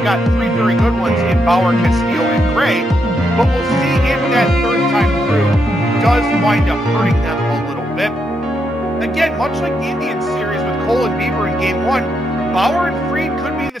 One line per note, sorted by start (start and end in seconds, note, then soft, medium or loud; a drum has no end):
0.00 3.43 A#2 medium
0.00 0.19 A#2 medium
0.00 4.27 A#3 medium
0.00 1.07 A#3 medium
0.00 0.13 C4 medium
0.00 0.53 F4 medium
0.00 0.39 A#4 medium
0.00 6.38 C5 medium
0.00 6.25 F5 medium
0.00 0.80 A#5 medium
0.13 0.26 F5 medium
0.26 0.34 C4 medium
0.26 kick medium
0.39 0.52 A#4 medium
0.39 mid tom medium
0.53 0.72 A#2 medium
0.53 0.66 F4 medium
0.66 0.79 A#4 medium
0.79 0.87 A#5 medium
0.79 kick medium
0.92 1.05 A#4 medium
1.05 1.24 F2 medium
1.05 1.32 G#3 medium
1.05 1.18 C4 medium
1.05 mid tom medium
1.19 1.32 F5 medium
1.32 2.13 A#3 loud
1.32 1.40 C4 medium
1.32 kick medium
1.46 1.58 A#4 medium
1.59 1.77 A#2 medium
1.59 1.71 F4 medium
1.72 1.85 A#4 medium
1.72 mid tom medium
1.85 1.93 A#5 medium
1.85 kick medium
1.99 2.11 A#4 medium
2.11 2.30 A#2 medium
2.11 2.24 C4 medium
2.11 2.64 D#4 medium
2.24 2.37 F5 medium
2.37 2.45 C4 medium
2.37 kick medium
2.37 mid tom medium
2.52 2.64 A#4 medium
2.64 2.83 A#2 medium
2.64 2.77 F4 medium
2.78 2.90 A#4 medium
2.90 2.98 A#5 medium
2.90 kick medium
3.03 3.16 A#4 medium
3.03 mid tom medium
3.17 3.35 F2 medium
3.17 3.29 C4 medium
3.30 3.43 F5 medium
3.42 5.53 C#3 medium
3.42 4.25 C4 loud
3.42 3.51 C4 medium
3.42 kick medium
3.50 5.53 G#3 medium
3.58 3.69 F4 medium
3.69 3.88 C#3 loud
3.69 3.82 C#4 medium
3.69 mid tom medium
3.83 3.95 F4 medium
3.96 4.04 C#5 medium
3.96 kick medium
4.10 4.22 F4 medium
4.21 4.40 C#3 medium
4.21 4.35 C4 medium
4.21 5.30 F4 loud
4.35 4.48 C5 medium
4.35 mid tom medium
4.48 4.56 C4 medium
4.48 kick medium
4.63 4.75 F4 medium
4.74 4.93 C#3 medium
4.74 4.88 C#4 medium
4.88 5.00 F4 medium
5.01 5.08 C#5 medium
5.01 kick medium
5.01 mid tom medium
5.14 5.26 F4 medium
5.27 5.45 G#2 medium
5.27 5.40 C4 medium
5.27 5.57 D#4 medium
5.40 5.53 C5 medium
5.52 7.63 A#2 medium
5.52 5.61 D4 medium
5.52 7.12 D4 loud
5.52 kick medium
5.66 5.79 G#4 medium
5.66 mid tom medium
5.79 5.98 A#2 medium
5.79 13.70 A#3 medium
5.79 5.92 F4 medium
5.94 6.06 G#4 medium
6.04 9.62 G#4 medium
6.04 6.14 F5 medium
6.04 kick loud
6.20 6.32 G#4 medium
6.32 6.51 A#2 medium
6.32 6.45 D4 loud
6.32 7.65 D5 loud
6.32 mid tom medium
6.47 6.59 D5 medium
6.58 6.67 D4 medium
6.58 kick medium
6.73 6.85 G#4 medium
6.84 7.03 A#2 medium
6.84 6.98 A#4 medium
6.98 7.11 G#4 medium
6.98 mid tom medium
7.11 7.24 F4 medium
7.11 kick medium
7.25 7.37 A#4 medium
7.37 7.56 A#2 medium
7.37 7.50 G#4 medium
7.51 7.63 D4 medium
7.63 13.70 D#2 medium
7.63 13.70 D#3 medium
7.63 7.71 C#4 medium
7.77 7.89 F#4 medium
7.89 8.02 D#4 medium
8.03 8.16 F#4 medium
8.12 13.70 C#5 medium
8.16 8.24 D#5 medium
8.29 8.42 F#4 medium
8.29 13.70 F#4 medium
8.43 8.55 C#4 medium
8.56 8.68 C#5 medium
8.69 8.76 C#4 medium
8.82 8.95 F#4 medium
8.96 9.08 D#4 medium
9.08 9.21 F#4 medium
9.21 9.29 D#5 medium
9.35 9.47 F#4 medium
9.48 9.60 C#4 medium
9.61 9.74 C#5 medium
9.73 9.81 C#4 medium
9.88 10.00 F#4 medium
10.00 10.13 D#4 medium
10.14 10.26 F#4 medium
10.27 10.35 D#5 medium
10.40 10.53 F#4 medium
10.53 10.66 C#4 medium
10.67 10.79 C#5 medium
10.79 10.87 C#4 medium
10.92 11.05 F#4 medium
11.06 11.18 D#4 medium
11.19 11.31 F#4 medium
11.32 11.40 D#5 medium
11.46 11.58 F#4 medium
11.59 11.71 C#4 medium
11.72 11.85 C#5 medium
11.85 11.93 C#4 medium
11.98 12.11 F#4 medium
12.11 12.24 D#4 medium
12.25 12.37 F#4 medium
12.38 12.45 D#5 medium
12.51 12.63 F#4 medium
12.64 12.76 C#4 medium
12.77 12.90 C#5 medium
12.90 12.98 C#4 medium
13.03 13.15 F#4 medium
13.16 13.29 D#4 medium
13.30 13.42 F#4 medium
13.43 13.50 D#5 medium
13.56 13.69 F#4 medium